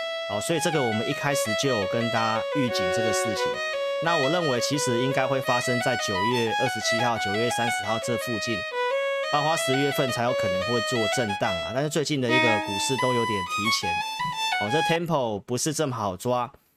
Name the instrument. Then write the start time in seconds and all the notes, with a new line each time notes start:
violin
Already playing: E5
0.54 G#5
0.73 F#5
0.92 E5
1.11 D#5
1.29 C#5
1.47 E5
1.65 D#5
1.82 C#5
2.01 E5
2.17 D#5
2.35 C#5
2.52 B4
2.69 F#4 C#5
3.38 B4
3.55 D#5
3.73 C#5
4.07 D#5
4.23 E5
4.41 D#5
4.58 C#5
4.75 B4
5.11 C#5
5.45 D#5
5.63 E5
5.80 F#5
5.99 D#5
6.15 B5
6.33 A5
6.48 G#5
6.66 F#5
6.83 E5
6.99 G#5
7.16 F#5
7.34 E5
7.50 G#5
7.67 F#5
7.85 E5
8.04 C#5
8.21 D#5
8.73 B4
8.90 C#5
9.23 D#5
9.57 E5
9.73 F#5
9.91 E5
10.08 D#5
10.27 C#5
10.61 D#5
10.95 E5
11.12 F#5
11.29 G#5
11.45 E5
12.29 D#4
12.46 G#5
12.64 A5
12.99 B5
13.48 D#6
13.65 C#6
13.84 G#5
14.00 A5
14.19 B5
14.34 A5
14.52 F#5
14.68 G#5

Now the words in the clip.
好，所以这个我们一开始就有跟大家预警这个事情。那我认为其实应该会发生在九月二十七号、九月三十号这附近，包括十月份才有可能会做震荡啊。但是最近的一个股市都有点提前，哦，这 tempo 不是这么好抓。